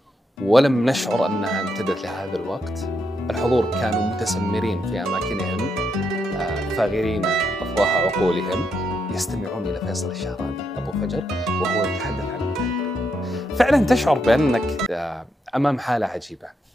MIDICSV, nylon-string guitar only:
0, 0, Header, 1, 2, 480
1, 0, Start_track
1, 0, Key_signature, 2, "minor"
1, 0, Tempo, 372439
1, 490, Time_signature, 6, 3, 24, 8
1, 6725, Tempo, 368324
1, 19296, End_track
2, 0, Start_track
2, 0, Title_t, "Nylon-string guitar"
2, 0, Program_c, 0, 24
2, 480, Note_on_c, 0, 47, 45
2, 714, Note_on_c, 0, 57, 32
2, 724, Note_on_c, 0, 62, 39
2, 727, Note_on_c, 0, 59, 32
2, 949, Note_off_c, 0, 57, 0
2, 956, Note_off_c, 0, 47, 0
2, 959, Note_off_c, 0, 59, 0
2, 964, Note_off_c, 0, 62, 0
2, 965, Note_on_c, 0, 57, 33
2, 977, Note_on_c, 0, 59, 28
2, 978, Note_on_c, 0, 62, 35
2, 1207, Note_on_c, 0, 54, 40
2, 1356, Note_off_c, 0, 57, 0
2, 1362, Note_off_c, 0, 59, 0
2, 1364, Note_off_c, 0, 62, 0
2, 1454, Note_on_c, 0, 57, 28
2, 1468, Note_on_c, 0, 59, 30
2, 1473, Note_on_c, 0, 62, 32
2, 1673, Note_off_c, 0, 59, 0
2, 1678, Note_off_c, 0, 54, 0
2, 1679, Note_off_c, 0, 57, 0
2, 1683, Note_off_c, 0, 62, 0
2, 1688, Note_on_c, 0, 59, 30
2, 1693, Note_on_c, 0, 57, 37
2, 1702, Note_on_c, 0, 62, 40
2, 1880, Note_off_c, 0, 59, 0
2, 1884, Note_off_c, 0, 57, 0
2, 1886, Note_off_c, 0, 62, 0
2, 1938, Note_on_c, 0, 55, 46
2, 2193, Note_on_c, 0, 62, 34
2, 2200, Note_on_c, 0, 67, 36
2, 2208, Note_on_c, 0, 71, 36
2, 2403, Note_off_c, 0, 55, 0
2, 2403, Note_off_c, 0, 62, 0
2, 2414, Note_off_c, 0, 67, 0
2, 2418, Note_off_c, 0, 71, 0
2, 2418, Note_on_c, 0, 62, 33
2, 2428, Note_on_c, 0, 67, 30
2, 2436, Note_on_c, 0, 71, 38
2, 2664, Note_on_c, 0, 50, 38
2, 2802, Note_off_c, 0, 62, 0
2, 2808, Note_off_c, 0, 67, 0
2, 2810, Note_off_c, 0, 71, 0
2, 2925, Note_on_c, 0, 62, 31
2, 2934, Note_on_c, 0, 67, 29
2, 2937, Note_on_c, 0, 71, 39
2, 3123, Note_off_c, 0, 50, 0
2, 3129, Note_off_c, 0, 62, 0
2, 3144, Note_off_c, 0, 67, 0
2, 3144, Note_off_c, 0, 71, 0
2, 3144, Note_on_c, 0, 62, 41
2, 3158, Note_on_c, 0, 67, 37
2, 3162, Note_on_c, 0, 71, 39
2, 3325, Note_off_c, 0, 62, 0
2, 3334, Note_off_c, 0, 67, 0
2, 3334, Note_off_c, 0, 71, 0
2, 3378, Note_on_c, 0, 52, 62
2, 3619, Note_on_c, 0, 66, 35
2, 3623, Note_on_c, 0, 64, 41
2, 3624, Note_on_c, 0, 67, 42
2, 3833, Note_off_c, 0, 64, 0
2, 3836, Note_off_c, 0, 52, 0
2, 3845, Note_off_c, 0, 66, 0
2, 3849, Note_on_c, 0, 64, 34
2, 3859, Note_off_c, 0, 67, 0
2, 3861, Note_on_c, 0, 66, 32
2, 3875, Note_on_c, 0, 67, 35
2, 4097, Note_on_c, 0, 47, 50
2, 4232, Note_off_c, 0, 64, 0
2, 4239, Note_off_c, 0, 66, 0
2, 4247, Note_off_c, 0, 67, 0
2, 4317, Note_on_c, 0, 64, 35
2, 4329, Note_on_c, 0, 66, 32
2, 4334, Note_on_c, 0, 67, 40
2, 4548, Note_off_c, 0, 64, 0
2, 4556, Note_off_c, 0, 47, 0
2, 4556, Note_off_c, 0, 66, 0
2, 4564, Note_on_c, 0, 64, 42
2, 4570, Note_off_c, 0, 67, 0
2, 4572, Note_on_c, 0, 66, 32
2, 4586, Note_on_c, 0, 67, 47
2, 4751, Note_off_c, 0, 64, 0
2, 4756, Note_off_c, 0, 66, 0
2, 4764, Note_off_c, 0, 67, 0
2, 4815, Note_on_c, 0, 54, 53
2, 5077, Note_on_c, 0, 61, 40
2, 5083, Note_on_c, 0, 71, 46
2, 5085, Note_on_c, 0, 66, 40
2, 5276, Note_off_c, 0, 61, 0
2, 5277, Note_off_c, 0, 54, 0
2, 5284, Note_off_c, 0, 66, 0
2, 5291, Note_on_c, 0, 61, 39
2, 5294, Note_off_c, 0, 71, 0
2, 5299, Note_on_c, 0, 66, 35
2, 5310, Note_on_c, 0, 71, 41
2, 5478, Note_off_c, 0, 61, 0
2, 5483, Note_off_c, 0, 66, 0
2, 5489, Note_off_c, 0, 71, 0
2, 5524, Note_on_c, 0, 54, 53
2, 5771, Note_on_c, 0, 61, 39
2, 5778, Note_on_c, 0, 66, 30
2, 5784, Note_on_c, 0, 70, 38
2, 5987, Note_off_c, 0, 61, 0
2, 5988, Note_off_c, 0, 66, 0
2, 5995, Note_off_c, 0, 54, 0
2, 5996, Note_off_c, 0, 70, 0
2, 6002, Note_on_c, 0, 61, 36
2, 6008, Note_on_c, 0, 66, 31
2, 6012, Note_on_c, 0, 70, 47
2, 6194, Note_off_c, 0, 61, 0
2, 6195, Note_off_c, 0, 66, 0
2, 6200, Note_off_c, 0, 70, 0
2, 6227, Note_on_c, 0, 59, 58
2, 6493, Note_on_c, 0, 69, 44
2, 6503, Note_on_c, 0, 74, 47
2, 6506, Note_off_c, 0, 59, 0
2, 6512, Note_on_c, 0, 71, 38
2, 6685, Note_off_c, 0, 69, 0
2, 6688, Note_off_c, 0, 71, 0
2, 6694, Note_off_c, 0, 74, 0
2, 6698, Note_on_c, 0, 69, 37
2, 6709, Note_on_c, 0, 71, 32
2, 6710, Note_on_c, 0, 74, 36
2, 6950, Note_on_c, 0, 54, 54
2, 7100, Note_off_c, 0, 69, 0
2, 7102, Note_off_c, 0, 71, 0
2, 7106, Note_off_c, 0, 74, 0
2, 7202, Note_on_c, 0, 69, 40
2, 7210, Note_on_c, 0, 71, 30
2, 7213, Note_on_c, 0, 74, 40
2, 7405, Note_off_c, 0, 71, 0
2, 7411, Note_off_c, 0, 69, 0
2, 7415, Note_off_c, 0, 74, 0
2, 7423, Note_on_c, 0, 71, 38
2, 7426, Note_on_c, 0, 69, 43
2, 7427, Note_off_c, 0, 54, 0
2, 7431, Note_on_c, 0, 74, 49
2, 7621, Note_off_c, 0, 71, 0
2, 7624, Note_off_c, 0, 69, 0
2, 7627, Note_off_c, 0, 74, 0
2, 7662, Note_on_c, 0, 55, 63
2, 7920, Note_on_c, 0, 67, 45
2, 7927, Note_on_c, 0, 71, 36
2, 7935, Note_on_c, 0, 74, 47
2, 8127, Note_off_c, 0, 67, 0
2, 8128, Note_off_c, 0, 71, 0
2, 8136, Note_off_c, 0, 74, 0
2, 8140, Note_off_c, 0, 55, 0
2, 8142, Note_on_c, 0, 67, 46
2, 8146, Note_on_c, 0, 71, 34
2, 8151, Note_on_c, 0, 74, 41
2, 8372, Note_on_c, 0, 50, 55
2, 8536, Note_off_c, 0, 67, 0
2, 8537, Note_off_c, 0, 71, 0
2, 8541, Note_off_c, 0, 74, 0
2, 8603, Note_on_c, 0, 67, 38
2, 8608, Note_on_c, 0, 71, 35
2, 8610, Note_on_c, 0, 74, 46
2, 8846, Note_off_c, 0, 67, 0
2, 8847, Note_off_c, 0, 71, 0
2, 8850, Note_off_c, 0, 74, 0
2, 8852, Note_off_c, 0, 50, 0
2, 8859, Note_on_c, 0, 67, 46
2, 8864, Note_on_c, 0, 71, 42
2, 8870, Note_on_c, 0, 74, 44
2, 9057, Note_off_c, 0, 67, 0
2, 9058, Note_off_c, 0, 71, 0
2, 9059, Note_off_c, 0, 74, 0
2, 9079, Note_on_c, 0, 52, 63
2, 9354, Note_on_c, 0, 64, 45
2, 9360, Note_on_c, 0, 66, 39
2, 9366, Note_on_c, 0, 67, 56
2, 9563, Note_off_c, 0, 52, 0
2, 9573, Note_off_c, 0, 66, 0
2, 9584, Note_off_c, 0, 64, 0
2, 9588, Note_off_c, 0, 67, 0
2, 9589, Note_on_c, 0, 66, 39
2, 9602, Note_on_c, 0, 64, 47
2, 9604, Note_on_c, 0, 67, 39
2, 9825, Note_on_c, 0, 47, 64
2, 9977, Note_off_c, 0, 66, 0
2, 9984, Note_off_c, 0, 64, 0
2, 9986, Note_off_c, 0, 67, 0
2, 10051, Note_on_c, 0, 64, 41
2, 10066, Note_on_c, 0, 66, 39
2, 10069, Note_on_c, 0, 67, 43
2, 10279, Note_off_c, 0, 66, 0
2, 10283, Note_off_c, 0, 64, 0
2, 10293, Note_on_c, 0, 66, 40
2, 10296, Note_off_c, 0, 47, 0
2, 10297, Note_off_c, 0, 67, 0
2, 10301, Note_on_c, 0, 64, 42
2, 10313, Note_on_c, 0, 67, 52
2, 10491, Note_off_c, 0, 66, 0
2, 10494, Note_off_c, 0, 64, 0
2, 10502, Note_off_c, 0, 67, 0
2, 10552, Note_on_c, 0, 54, 70
2, 10786, Note_on_c, 0, 61, 46
2, 10794, Note_on_c, 0, 66, 43
2, 10806, Note_on_c, 0, 71, 48
2, 11010, Note_off_c, 0, 61, 0
2, 11016, Note_off_c, 0, 66, 0
2, 11021, Note_off_c, 0, 71, 0
2, 11024, Note_off_c, 0, 54, 0
2, 11025, Note_on_c, 0, 61, 42
2, 11030, Note_on_c, 0, 66, 31
2, 11040, Note_on_c, 0, 71, 39
2, 11221, Note_off_c, 0, 61, 0
2, 11225, Note_off_c, 0, 66, 0
2, 11228, Note_off_c, 0, 71, 0
2, 11294, Note_on_c, 0, 54, 55
2, 11531, Note_on_c, 0, 61, 35
2, 11537, Note_on_c, 0, 66, 33
2, 11544, Note_on_c, 0, 70, 39
2, 11753, Note_off_c, 0, 66, 0
2, 11754, Note_off_c, 0, 70, 0
2, 11756, Note_off_c, 0, 61, 0
2, 11760, Note_off_c, 0, 54, 0
2, 11770, Note_on_c, 0, 61, 38
2, 11771, Note_on_c, 0, 66, 39
2, 11776, Note_on_c, 0, 70, 47
2, 11958, Note_off_c, 0, 66, 0
2, 11959, Note_off_c, 0, 70, 0
2, 11960, Note_off_c, 0, 61, 0
2, 12032, Note_on_c, 0, 59, 63
2, 12256, Note_on_c, 0, 69, 46
2, 12260, Note_off_c, 0, 59, 0
2, 12265, Note_on_c, 0, 71, 37
2, 12267, Note_on_c, 0, 74, 49
2, 12471, Note_off_c, 0, 69, 0
2, 12486, Note_off_c, 0, 71, 0
2, 12486, Note_off_c, 0, 74, 0
2, 12487, Note_on_c, 0, 69, 39
2, 12501, Note_on_c, 0, 71, 41
2, 12504, Note_on_c, 0, 74, 47
2, 12712, Note_on_c, 0, 54, 51
2, 12879, Note_off_c, 0, 69, 0
2, 12888, Note_off_c, 0, 71, 0
2, 12888, Note_off_c, 0, 74, 0
2, 12976, Note_on_c, 0, 69, 39
2, 12986, Note_on_c, 0, 71, 33
2, 12989, Note_on_c, 0, 74, 38
2, 13188, Note_off_c, 0, 69, 0
2, 13192, Note_off_c, 0, 54, 0
2, 13196, Note_off_c, 0, 71, 0
2, 13202, Note_off_c, 0, 74, 0
2, 13204, Note_on_c, 0, 69, 49
2, 13212, Note_on_c, 0, 71, 43
2, 13218, Note_on_c, 0, 74, 47
2, 13397, Note_off_c, 0, 69, 0
2, 13402, Note_off_c, 0, 71, 0
2, 13405, Note_off_c, 0, 74, 0
2, 13461, Note_on_c, 0, 61, 64
2, 13710, Note_on_c, 0, 71, 53
2, 13717, Note_on_c, 0, 73, 44
2, 13725, Note_on_c, 0, 77, 55
2, 13916, Note_off_c, 0, 71, 0
2, 13923, Note_off_c, 0, 61, 0
2, 13926, Note_off_c, 0, 73, 0
2, 13932, Note_on_c, 0, 71, 41
2, 13936, Note_off_c, 0, 77, 0
2, 13942, Note_on_c, 0, 73, 40
2, 13951, Note_on_c, 0, 77, 41
2, 14167, Note_on_c, 0, 56, 60
2, 14317, Note_off_c, 0, 71, 0
2, 14323, Note_off_c, 0, 73, 0
2, 14329, Note_off_c, 0, 77, 0
2, 14430, Note_on_c, 0, 71, 38
2, 14434, Note_on_c, 0, 73, 35
2, 14435, Note_on_c, 0, 77, 46
2, 14634, Note_off_c, 0, 56, 0
2, 14639, Note_off_c, 0, 71, 0
2, 14640, Note_off_c, 0, 73, 0
2, 14653, Note_off_c, 0, 77, 0
2, 14654, Note_on_c, 0, 71, 47
2, 14656, Note_on_c, 0, 73, 38
2, 14669, Note_on_c, 0, 77, 49
2, 14839, Note_off_c, 0, 71, 0
2, 14839, Note_off_c, 0, 73, 0
2, 14848, Note_off_c, 0, 77, 0
2, 14867, Note_on_c, 0, 54, 64
2, 15121, Note_on_c, 0, 64, 52
2, 15130, Note_on_c, 0, 66, 45
2, 15136, Note_on_c, 0, 70, 54
2, 15339, Note_off_c, 0, 54, 0
2, 15345, Note_off_c, 0, 64, 0
2, 15349, Note_off_c, 0, 70, 0
2, 15351, Note_off_c, 0, 66, 0
2, 15362, Note_on_c, 0, 64, 46
2, 15362, Note_on_c, 0, 70, 47
2, 15367, Note_on_c, 0, 66, 37
2, 15610, Note_on_c, 0, 49, 58
2, 15745, Note_off_c, 0, 64, 0
2, 15748, Note_off_c, 0, 70, 0
2, 15749, Note_off_c, 0, 66, 0
2, 15853, Note_on_c, 0, 64, 41
2, 15861, Note_on_c, 0, 66, 33
2, 15869, Note_on_c, 0, 70, 43
2, 16062, Note_off_c, 0, 64, 0
2, 16068, Note_off_c, 0, 70, 0
2, 16070, Note_off_c, 0, 49, 0
2, 16073, Note_off_c, 0, 66, 0
2, 16078, Note_on_c, 0, 64, 45
2, 16087, Note_on_c, 0, 66, 43
2, 16087, Note_on_c, 0, 70, 51
2, 16265, Note_off_c, 0, 64, 0
2, 16269, Note_off_c, 0, 70, 0
2, 16272, Note_off_c, 0, 66, 0
2, 16333, Note_on_c, 0, 59, 75
2, 16578, Note_on_c, 0, 69, 49
2, 16586, Note_on_c, 0, 71, 41
2, 16593, Note_on_c, 0, 74, 47
2, 16789, Note_off_c, 0, 69, 0
2, 16792, Note_off_c, 0, 59, 0
2, 16795, Note_off_c, 0, 74, 0
2, 16796, Note_off_c, 0, 71, 0
2, 16804, Note_on_c, 0, 69, 41
2, 16809, Note_on_c, 0, 71, 40
2, 16815, Note_on_c, 0, 74, 43
2, 17029, Note_on_c, 0, 54, 50
2, 17192, Note_off_c, 0, 69, 0
2, 17196, Note_off_c, 0, 71, 0
2, 17196, Note_off_c, 0, 74, 0
2, 17291, Note_on_c, 0, 69, 43
2, 17300, Note_on_c, 0, 71, 34
2, 17302, Note_on_c, 0, 74, 35
2, 17488, Note_off_c, 0, 69, 0
2, 17491, Note_off_c, 0, 71, 0
2, 17500, Note_off_c, 0, 74, 0
2, 17503, Note_on_c, 0, 69, 40
2, 17506, Note_off_c, 0, 54, 0
2, 17508, Note_on_c, 0, 71, 39
2, 17516, Note_on_c, 0, 74, 52
2, 17703, Note_off_c, 0, 69, 0
2, 17704, Note_off_c, 0, 71, 0
2, 17710, Note_off_c, 0, 74, 0
2, 17762, Note_on_c, 0, 50, 71
2, 18013, Note_on_c, 0, 66, 47
2, 18018, Note_on_c, 0, 62, 46
2, 18024, Note_on_c, 0, 69, 52
2, 18230, Note_off_c, 0, 66, 0
2, 18233, Note_off_c, 0, 69, 0
2, 18234, Note_off_c, 0, 62, 0
2, 18235, Note_off_c, 0, 50, 0
2, 18244, Note_on_c, 0, 62, 47
2, 18248, Note_on_c, 0, 66, 41
2, 18257, Note_on_c, 0, 69, 57
2, 18509, Note_on_c, 0, 57, 57
2, 18635, Note_off_c, 0, 66, 0
2, 18637, Note_off_c, 0, 69, 0
2, 18638, Note_off_c, 0, 62, 0
2, 18759, Note_on_c, 0, 62, 41
2, 18767, Note_on_c, 0, 66, 42
2, 18770, Note_on_c, 0, 69, 46
2, 18959, Note_off_c, 0, 62, 0
2, 18967, Note_off_c, 0, 57, 0
2, 18973, Note_off_c, 0, 69, 0
2, 18974, Note_on_c, 0, 62, 50
2, 18976, Note_off_c, 0, 66, 0
2, 18990, Note_on_c, 0, 69, 46
2, 18991, Note_on_c, 0, 66, 41
2, 19161, Note_off_c, 0, 62, 0
2, 19169, Note_off_c, 0, 69, 0
2, 19171, Note_off_c, 0, 66, 0
2, 19216, Note_on_c, 0, 55, 61
2, 19296, Note_off_c, 0, 55, 0
2, 19296, End_track
0, 0, End_of_file